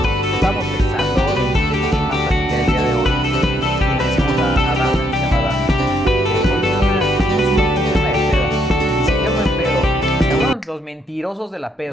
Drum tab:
HH |xoxoxoxo|xoxoxoxo|xoxoxoxo|xoxoxoxo|
SD |--o---o-|--o---o-|--o---o-|--o---o-|
BD |o-o-o-o-|o-o-o-o-|o-o-o-o-|o-o-o-o-|

HH |xoxoxoxo|xoxoxo-o|xoxoxoxo|
SD |--o---o-|--o---o-|--o---o-|
BD |o-o-o-o-|o-o-o-o-|o-o-o-o-|